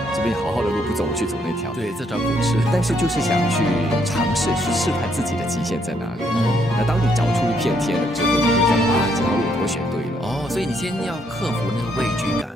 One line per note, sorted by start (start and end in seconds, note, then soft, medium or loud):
0.00 0.58 A#5 medium
0.06 0.54 F#1 medium
0.06 0.54 F#2 medium
0.06 0.32 C#5 medium
0.06 0.30 F#5 medium
0.06 0.54 A#5 medium
0.32 0.40 A#4 medium
0.32 0.58 G#5 medium
0.58 1.10 D#2 medium
0.58 0.83 G#4 medium
0.58 1.10 A#5 medium
0.58 1.08 C6 medium
0.58 1.09 C6 medium
0.84 1.10 F#4 medium
1.09 1.94 F1 soft
1.09 1.57 F2 medium
1.09 1.88 F4 medium
1.09 1.93 A5 soft
1.09 1.88 A5 medium
1.09 1.92 C6 soft
1.62 1.70 A2 medium
1.88 1.96 F2 soft
2.13 2.59 A#1 medium
2.13 2.21 A#3 medium
2.13 2.37 C#4 medium
2.13 2.21 C#4 medium
2.13 2.37 C#5 medium
2.13 2.37 C#6 medium
2.38 2.65 A#3 medium
2.38 2.47 A#3 medium
2.38 2.47 C#4 medium
2.38 2.65 A#4 medium
2.38 2.47 A#5 medium
2.64 3.10 A#1 medium
2.64 2.72 G#3 medium
2.64 2.73 A#3 medium
2.64 2.73 C#4 medium
2.64 2.73 G#4 medium
2.64 2.74 G#5 medium
2.90 2.98 F#3 medium
2.90 2.98 A#3 medium
2.90 2.98 C#4 medium
2.90 3.16 F#4 medium
2.90 3.15 F#5 loud
3.15 3.60 G#1 medium
3.15 3.52 F3 medium
3.15 3.23 A#3 medium
3.15 3.23 D4 medium
3.15 3.53 F4 medium
3.15 3.54 F5 loud
3.41 3.49 A#3 medium
3.41 3.49 D4 medium
3.53 3.58 D#3 medium
3.53 3.66 D#4 medium
3.53 3.58 D#5 loud
3.64 4.10 G#1 medium
3.64 3.73 D3 medium
3.64 3.73 A#3 medium
3.64 3.73 D4 medium
3.64 3.90 D4 medium
3.64 3.72 D5 loud
3.90 3.98 D3 medium
3.90 3.98 A#3 medium
3.90 3.99 D4 medium
3.90 3.98 D5 loud
4.15 4.60 F#1 medium
4.15 4.24 A#3 medium
4.15 4.24 A#3 loud
4.15 4.24 D#4 medium
4.15 4.40 A#4 loud
4.15 4.23 A#5 loud
4.41 4.65 F#3 medium
4.41 4.49 A#3 medium
4.41 4.49 D#4 medium
4.41 4.66 F#4 medium
4.41 4.65 F#5 loud
4.65 5.10 F#1 medium
4.65 5.04 F3 medium
4.65 4.74 A#3 medium
4.65 4.74 D#4 medium
4.65 5.04 F4 medium
4.65 5.04 F5 medium
4.91 4.99 A#3 medium
4.91 4.99 D#4 medium
5.03 5.17 D#3 medium
5.03 5.09 D#4 medium
5.03 5.17 D#5 medium
5.16 5.62 F1 medium
5.16 5.68 F3 medium
5.16 5.25 A3 medium
5.16 5.25 F4 medium
5.16 5.67 F4 medium
5.16 5.68 F5 medium
5.42 5.50 A3 soft
5.42 5.50 F4 soft
5.68 6.13 F1 medium
5.68 5.76 A3 medium
5.68 5.76 F4 medium
5.93 6.01 A3 soft
5.93 6.02 F4 soft
6.19 6.64 A#1 medium
6.19 6.27 A#3 medium
6.19 6.27 C#4 medium
6.19 6.27 F4 medium
6.19 6.43 C#5 medium
6.19 6.43 C#6 medium
6.44 6.52 A#3 soft
6.44 6.53 A#3 medium
6.44 6.52 F4 medium
6.44 6.70 A#4 medium
6.44 6.70 A#5 medium
6.68 7.14 A#1 medium
6.68 6.78 G#3 medium
6.68 6.78 A#3 medium
6.68 6.78 F4 medium
6.68 6.94 G#4 medium
6.68 6.78 G#5 medium
6.94 7.19 F#3 medium
6.94 7.03 A#3 medium
6.94 7.03 F4 medium
6.94 7.19 F#4 medium
6.94 7.19 F#5 medium
7.19 7.63 G#1 medium
7.19 7.56 F3 medium
7.19 7.28 A#3 medium
7.19 7.28 D4 medium
7.19 7.56 F4 medium
7.19 7.57 F5 loud
7.45 7.53 A#3 medium
7.45 7.53 D4 medium
7.57 7.69 D#3 medium
7.57 7.69 D#4 medium
7.57 7.62 D#5 medium
7.69 8.13 G#1 medium
7.69 7.93 D3 medium
7.69 7.77 A#3 medium
7.69 7.93 D4 medium
7.69 7.77 D4 medium
7.69 7.77 D5 loud
7.94 8.02 D3 medium
7.94 8.02 A#3 medium
7.94 8.02 D4 medium
7.94 8.18 D4 medium
7.94 8.02 D5 loud
8.18 8.65 A#1 medium
8.18 8.66 A#3 medium
8.18 8.43 D4 loud
8.18 8.66 D4 medium
8.18 8.27 D5 loud
8.18 8.44 D6 loud
8.44 8.52 A#3 loud
8.44 8.69 A#4 loud
8.44 8.69 A#5 loud
8.68 9.20 G1 loud
8.68 8.77 A3 loud
8.68 9.19 A#3 loud
8.68 8.77 D4 medium
8.68 8.95 A4 loud
8.68 8.94 A5 loud
8.95 9.20 G3 medium
8.95 9.03 D#4 medium
8.95 9.20 G4 loud
8.95 9.20 G5 loud
9.20 10.02 F1 medium
9.20 9.96 C3 medium
9.20 9.66 A3 medium
9.20 9.96 C4 medium
9.20 9.66 F4 medium
9.20 9.96 C5 medium
9.72 9.80 F3 medium
9.97 10.05 A3 medium
10.22 10.65 A#1 soft
10.22 10.46 D3 soft
10.22 10.46 D5 soft
10.22 10.47 D6 medium
10.48 10.73 G3 soft
10.48 10.60 A#3 soft
10.48 10.60 D4 soft
10.48 10.74 G5 medium
10.48 10.73 G6 medium
10.73 11.15 F1 medium
10.73 11.11 F3 soft
10.73 11.10 F5 soft
10.73 11.11 F6 medium
10.98 11.10 A#3 soft
10.98 11.10 D4 medium
11.11 11.16 D#3 medium
11.11 11.23 D#5 medium
11.11 11.16 D#6 medium
11.23 11.65 A#1 medium
11.23 11.56 D3 medium
11.23 11.56 D5 medium
11.23 11.56 D6 medium
11.48 11.60 A3 medium
11.48 11.60 D#4 medium
11.56 11.90 C3 medium
11.56 11.89 C5 medium
11.56 11.89 C6 medium
11.72 12.13 A#1 medium
11.89 12.22 D#3 medium
11.89 12.22 D#5 medium
11.89 12.21 D#6 medium
11.97 12.09 A3 medium
11.97 12.09 D#4 medium
12.21 12.41 G1 medium
12.21 12.41 D3 medium
12.21 12.41 A#3 medium
12.21 12.41 D4 medium
12.21 12.41 D5 medium
12.21 12.41 D6 loud